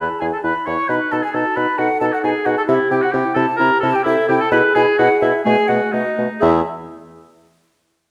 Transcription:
Already playing: B5
0.00 G#4
0.20 E2 E4 G#4 G#5
0.33 A4 A5
0.43 E2 E4 B4 B5
0.66 E2 E4 C#5 C#6
0.89 B2 D#4 B4 B5
1.11 B2 D#4 A4 A5
1.22 G#4 G#5
1.33 B2 D#4 F#4 A4 A5
1.56 B2 D#4 B4 B5
1.78 B2 D#4 F#4 A4 F#5
2.00 B2 D#4 A4 A5
2.12 F#4 F#5
2.23 B2 D#4 G#4 G#5
2.45 B2 D#4 F#4 F#5
2.57 A4 A5
2.67 C3 E4 G4 E5
2.90 C3 E4 G4 G5
3.02 F#4 F#5
3.12 C3 E4 G4 G5
3.34 C3 E4 A4 A5
3.57 C3 E4 G4 A#4 A#5
3.80 C3 E4 A4 A5
3.92 G4 G5
4.03 C3 E4 A4 E5
4.28 C3 E4 G4 G5
4.39 A4 A5
4.51 B2 E4 G#4 B4 B5
4.75 B2 E4 G#4 G#5
4.98 B2 E4 F#4 F#5
5.21 B2 E4 E5
5.44 B2 A3 G#4 G#5
5.68 B2 A3 F#4 F#5
5.92 B2 A3 D#4 F#4 D#5
6.17 B2 A3
6.40 E2 E4 G#4 E5

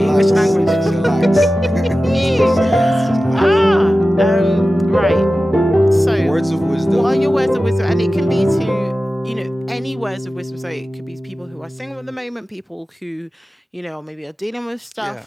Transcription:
Already playing: G2 E3 G3 B3 G4 B4
0.13 G3
0.29 E3 B3
0.49 E3
0.67 G3 B4 E5
0.85 E3
1.05 E3 B3
1.22 G3
1.36 F2 B4 D5
1.56 A3
1.72 A3 C4
1.89 C3
2.06 A3
2.22 C3
2.39 A3 C4 A4 C5
2.56 A3 C5 E5
2.72 C3 C5 F5
2.90 A3
3.08 A3 C4
3.24 C3
3.41 F2 D4 G4
3.61 G3
3.80 G3 B3
4.00 F3
4.17 G3 B4 D5
4.39 F3
4.56 G3 B3
4.76 G3
4.93 E2 C5
5.02 D5
5.09 A4 C5
5.15 G3
5.33 G3 C4
5.53 E3 F4 A4
5.73 G2 E4 G4
5.95 E3
6.18 E3 C4
6.38 G3
6.61 E3
6.86 G3
7.09 E3 C4
7.35 E3
7.48 C5
7.58 G2 G4 B4
7.88 F3
8.15 F3 D4
8.27 C3
8.37 G3
8.43 D3
8.47 E4
8.58 G4
8.67 C5

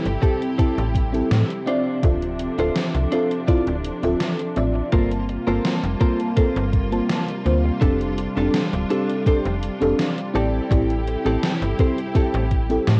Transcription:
Already playing: C3 G3 C4 E4 G4 A4
0.05 G1, closed hi-hat
0.22 C4 E4 G4 A4, kick, closed hi-hat
0.42 closed hi-hat
0.58 C4 E4 G4 A4, kick, closed hi-hat
0.78 A1, closed hi-hat
0.95 kick, closed hi-hat
1.13 C4 E4 G4 A4, muted clean electric guitar stroke, closed hi-hat
1.31 A2, snare, closed hi-hat
1.50 closed hi-hat
1.66 F3 C4 D4 F4 C5 D5 E5, closed hi-hat
2.03 D1 C4 F4 A4 E5, kick, closed hi-hat
2.22 closed hi-hat
2.39 muted clean electric guitar stroke, closed hi-hat
2.58 D1 C4 D4 F4 A4 C5 E5, closed hi-hat
2.76 snare, closed hi-hat
2.95 C2, closed hi-hat
3.12 C4 D4 F4 A4 C5 E5, closed hi-hat
3.31 closed hi-hat
3.47 D1 C4 D4 E4 F4 A4 D5, kick, closed hi-hat
3.67 D1, closed hi-hat
3.84 closed hi-hat
4.03 D1 C4 F4 A4 E5, muted clean electric guitar stroke, closed hi-hat
4.20 snare, closed hi-hat
4.39 closed hi-hat
4.56 A1 C4 F4 D5 E5, closed hi-hat
4.75 muted clean electric guitar stroke
4.92 G1 G3 A#3 C4 F4 A4 A#4 C5 A5, kick, closed hi-hat
5.12 closed hi-hat
5.29 muted clean electric guitar stroke, closed hi-hat
5.47 G1 A#3 C4 F4 A4 A#4 C5 A5, closed hi-hat
5.65 snare, closed hi-hat
5.84 F1, closed hi-hat
6.00 A#3 C4 F4 A4 A#4 C5 A5, kick, closed hi-hat
6.20 closed hi-hat
6.36 A#3 C4 F4 A4 A#4 C5, kick, closed hi-hat
6.56 G1, closed hi-hat
6.73 kick, closed hi-hat
6.91 A#3 C4 F4 A5, muted clean electric guitar stroke, closed hi-hat
7.10 snare, closed hi-hat
7.28 closed hi-hat
7.45 D2 A#3 C4 F4 C5, closed hi-hat
7.65 muted clean electric guitar stroke
7.81 F1 C4 D4 G4 A4, kick, closed hi-hat
8.01 closed hi-hat
8.18 muted clean electric guitar stroke, closed hi-hat
8.36 F1 C4 D4 G4 A4, closed hi-hat
8.54 snare, closed hi-hat
8.73 D1, closed hi-hat
8.90 C4 D4 G4 A4, closed hi-hat
9.09 closed hi-hat
9.25 F1 C4 D4 G4 A4 C5, kick, closed hi-hat
9.45 F1, closed hi-hat
9.63 closed hi-hat
9.80 F1 C4 D4 G4 A4, muted clean electric guitar stroke, closed hi-hat
9.99 snare, closed hi-hat
10.18 closed hi-hat
10.34 A1 C4 E4 G4 A4 D5, closed hi-hat
10.69 A1 C4 E4 G4 A4, kick, closed hi-hat
10.90 closed hi-hat
11.08 muted clean electric guitar stroke, closed hi-hat
11.25 A1 C4 E4 G4 A4, closed hi-hat
11.43 snare, closed hi-hat
11.62 G1, closed hi-hat
11.78 C4 E4 G4 A4 C5, kick, closed hi-hat
11.98 closed hi-hat
12.14 C4 E4 G4 A4, kick, closed hi-hat
12.34 A1, closed hi-hat
12.51 kick, closed hi-hat
12.70 C4 E4 G4 A4, muted clean electric guitar stroke, closed hi-hat
12.87 A2, snare, closed hi-hat

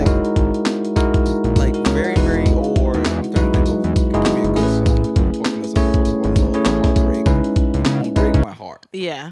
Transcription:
Already playing: C#5 E5
0.05 F#1 G#3 D#4 E4 F#4 A#4, kick, closed hi-hat, tambourine
0.25 closed hi-hat
0.36 G#1, kick, closed hi-hat
0.54 closed hi-hat
0.66 snare, clap, closed hi-hat, tambourine
0.85 closed hi-hat
0.96 G#3 D#4 E4 F#4 A#4, kick, closed hi-hat, tambourine
1.14 kick, closed hi-hat
1.26 A#1, closed hi-hat, tambourine
1.44 A#1, closed hi-hat
1.56 kick, closed hi-hat, tambourine
1.74 F#4 A#4, closed hi-hat
1.85 C#2 A#4 C#5, snare, clap, closed hi-hat, tambourine
2.04 D#5 F#5, closed hi-hat
2.16 E1 G#3 D#4 E4 F#4 B4, kick, open hi-hat, tambourine
2.34 closed hi-hat
2.46 kick, closed hi-hat, tambourine
2.64 closed hi-hat
2.76 kick, closed hi-hat
2.94 D#2, closed hi-hat
3.05 E2, snare, clap, closed hi-hat, tambourine
3.24 closed hi-hat
3.36 E2 F#3 D#4 E4 F#4 B4, kick, closed hi-hat, tambourine
3.42 G#3
3.54 E2, kick, closed hi-hat
3.66 E2, closed hi-hat, tambourine
3.84 E2, closed hi-hat
3.96 kick, closed hi-hat, tambourine
4.14 F#1 G#3 D#4 E4 F#4 G#4, closed hi-hat
4.25 F#1, snare, clap, closed hi-hat, tambourine
4.44 F#1, closed hi-hat
4.56 A1 A3 C#4 E4 G#4 A#4, open hi-hat, tambourine
4.63 B4
4.75 closed hi-hat
4.86 kick, closed hi-hat, tambourine
5.04 closed hi-hat
5.16 F#1, kick, closed hi-hat
5.34 closed hi-hat
5.45 snare, clap, closed hi-hat, tambourine
5.64 closed hi-hat
5.75 A3 C#4 E4 G#4 C#5, kick, open hi-hat, tambourine
5.94 kick, closed hi-hat
6.05 G#1, closed hi-hat, tambourine
6.24 G#1, closed hi-hat
6.36 kick, closed hi-hat, tambourine
6.54 A3 C#4 E4 G#4 C#5, closed hi-hat
6.65 A1, snare, clap, closed hi-hat, tambourine
6.84 kick, snare, closed hi-hat
6.96 B1, kick, closed hi-hat, tambourine
7.14 closed hi-hat
7.26 C#2 G#3 C#4 D#4 E4 B4, kick, closed hi-hat, tambourine
7.44 closed hi-hat
7.56 kick, closed hi-hat
7.74 C#2, closed hi-hat
7.85 C#3, snare, clap, closed hi-hat, tambourine
8.04 closed hi-hat
8.16 C#3 G#3 C#4 D#4 E4 B4, kick, closed hi-hat, tambourine
8.34 C#3, kick, closed hi-hat

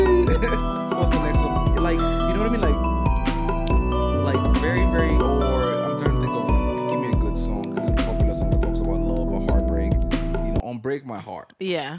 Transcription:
Already playing: B1 B2 D3 F#3 B3 D4 B4 D5
0.06 B3 B5, cross-stick, open hi-hat
0.27 E1 E3 G3 E4 E6, kick, closed hi-hat
0.48 B3 E5 D6
0.59 closed hi-hat
0.70 G3
0.91 E4 F#5 C#6, cross-stick, closed hi-hat
1.02 E1, kick, closed hi-hat
1.12 E3 G5 B5, snare, clap
1.34 G1 F#5 B5, kick, closed hi-hat
1.56 E1 E3 C#6, closed hi-hat
1.66 E1, kick
1.77 E4 D6, cross-stick, closed hi-hat
1.99 E3 E5 E6, closed hi-hat
2.20 B3 D6
2.31 closed hi-hat
2.41 D1 G3
2.63 B1 E4 C#6, kick, cross-stick, closed hi-hat
2.74 closed hi-hat
2.84 E3 B5
3.05 D1 G5 A#5, kick
3.16 closed hi-hat
3.27 E3, snare, clap
3.38 closed hi-hat
3.49 E4 B5, cross-stick, closed hi-hat
3.70 B1 B2 F#3 D4 B4 B5, kick, closed hi-hat
3.91 F#3 D5 D6
4.02 closed hi-hat
4.13 F#2 D3
4.34 B3 E5 C#6, cross-stick, closed hi-hat
4.45 B1, kick, closed hi-hat
4.55 B2 F#5 B5, snare, clap
4.67 B2
4.77 B1 E5 B5, kick, closed hi-hat
4.99 B1 B2 C#6, closed hi-hat
5.09 B1, kick
5.20 B3 D6, cross-stick, closed hi-hat
5.41 B2 D5 E6, closed hi-hat
5.63 F#3 D6
5.74 closed hi-hat
5.84 D3
6.06 B2 B3 C#6, kick, cross-stick, closed hi-hat
6.17 closed hi-hat
6.27 B2 E5 B5
6.49 B1 D5 A#5, kick
6.59 closed hi-hat
6.70 B2
6.91 B3 B5
7.13 E1 E3, kick, closed hi-hat
7.34 B3
7.45 closed hi-hat
7.56 G3
7.77 E4, cross-stick, closed hi-hat
7.88 E1, kick, closed hi-hat
7.98 E3, snare, clap
8.20 G1, kick, closed hi-hat
8.41 E1 E3, closed hi-hat
8.52 E1, kick
8.63 E4, cross-stick, closed hi-hat
8.84 E3, closed hi-hat
9.06 B3
9.17 closed hi-hat
9.27 D1 G3
9.49 B1 E4, kick, cross-stick, closed hi-hat
9.59 closed hi-hat
9.70 E3
9.92 D1, kick
10.02 closed hi-hat
10.12 E3, snare, clap
10.24 closed hi-hat
10.34 E4, cross-stick, closed hi-hat
10.56 B1 B2, kick, closed hi-hat

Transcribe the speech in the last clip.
what's the next one? Like, you know what I mean? Like, like very, very. Or I'm trying to think of. Give me a good song, a good popular song that talks about love or heartbreak. You know, on "Break My Heart." Yeah.